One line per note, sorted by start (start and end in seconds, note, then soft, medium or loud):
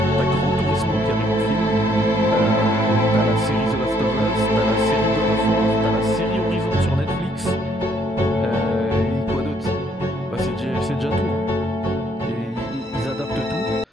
0.00 0.82 F#1 medium
0.00 0.82 F#2 medium
0.00 0.83 A3 medium
0.00 0.83 C#4 medium
0.00 0.82 F#4 medium
0.00 0.81 A4 medium
0.00 0.82 C#5 medium
0.86 3.75 A1 medium
0.86 3.75 A2 medium
0.86 3.63 A3 medium
0.86 3.63 C4 medium
0.86 3.74 E4 medium
0.86 3.74 A4 medium
0.86 3.78 C5 medium
3.79 6.67 A1 medium
3.79 6.67 A2 medium
3.79 6.68 A3 medium
3.79 6.68 C4 medium
3.79 6.67 E4 medium
3.79 6.67 A4 medium
3.79 6.68 C5 medium
6.71 6.80 F#1 medium
6.71 6.80 F#2 medium
6.71 9.60 A3 medium
6.71 9.60 C#4 medium
6.71 6.80 F#4 medium
6.71 6.79 A4 medium
6.71 6.79 C#5 medium
7.07 7.17 F#1 medium
7.07 7.16 F#2 medium
7.07 7.16 F#4 medium
7.07 7.15 A4 medium
7.07 7.17 C#5 medium
7.44 7.52 F#1 medium
7.44 7.53 F#2 medium
7.44 7.53 F#4 soft
7.44 7.54 A4 medium
7.44 7.54 C#5 medium
7.81 7.89 F#1 medium
7.81 7.89 F#2 medium
7.81 7.89 F#4 medium
7.81 7.89 A4 medium
7.81 7.90 C#5 soft
8.17 8.26 F#1 medium
8.17 8.25 F#2 medium
8.17 8.25 F#4 medium
8.17 8.26 A4 medium
8.17 8.26 C#5 medium
8.53 8.63 F#1 medium
8.53 8.61 F#2 medium
8.53 8.61 F#4 medium
8.53 8.61 A4 medium
8.53 8.63 C#5 soft
8.90 9.00 F#1 medium
8.90 8.98 F#2 medium
8.90 8.98 F#4 soft
8.90 8.98 A4 soft
8.90 9.00 C#5 medium
9.26 9.36 F#1 medium
9.26 9.34 F#2 soft
9.26 9.36 F#4 soft
9.26 9.36 A4 medium
9.26 9.37 C#5 soft
9.63 9.73 F#1 medium
9.63 9.71 F#2 medium
9.63 12.40 A3 medium
9.63 12.40 C#4 medium
9.63 9.72 F#4 medium
9.63 9.73 A4 medium
9.63 9.74 C#5 medium
10.00 10.09 F#1 medium
10.00 10.08 F#2 medium
10.00 10.08 F#4 medium
10.00 10.08 A4 soft
10.00 10.10 C#5 medium
10.37 10.46 F#1 medium
10.37 10.45 F#2 medium
10.37 10.46 F#4 soft
10.37 10.45 A4 medium
10.37 10.46 C#5 medium
10.73 10.82 F#1 medium
10.73 10.81 F#2 medium
10.73 10.82 F#4 soft
10.73 10.82 A4 soft
10.73 10.83 C#5 soft
11.10 11.20 F#1 medium
11.10 11.18 F#2 medium
11.10 11.19 F#4 medium
11.10 11.19 A4 soft
11.10 11.19 C#5 soft
11.47 11.56 F#1 soft
11.47 11.56 F#2 soft
11.47 11.56 F#4 soft
11.47 11.56 A4 medium
11.47 11.55 C#5 soft
11.83 11.93 F#1 medium
11.83 11.92 F#2 medium
11.83 11.91 F#4 soft
11.83 11.91 A4 soft
11.83 11.93 C#5 soft
12.20 12.29 F#1 soft
12.20 12.29 F#2 soft
12.20 12.28 F#4 soft
12.20 12.28 A4 soft
12.20 12.29 C#5 soft
12.56 12.66 A1 medium
12.56 12.65 A2 medium
12.56 13.84 A3 medium
12.56 13.84 C4 soft
12.56 12.64 E4 soft
12.56 12.65 A4 soft
12.56 12.66 C5 soft
12.56 13.84 E6 soft
12.93 13.03 A1 soft
12.93 13.02 A2 soft
12.93 13.01 E4 soft
12.93 13.01 A4 soft
12.93 13.03 C5 soft
13.29 13.39 A1 soft
13.29 13.38 A2 soft
13.29 13.37 E4 soft
13.29 13.38 A4 soft
13.29 13.39 C5 soft
13.29 13.84 A#6 soft
13.66 13.75 A1 soft
13.66 13.75 A2 soft
13.66 13.74 E4 soft
13.66 13.74 A4 soft
13.66 13.77 C5 soft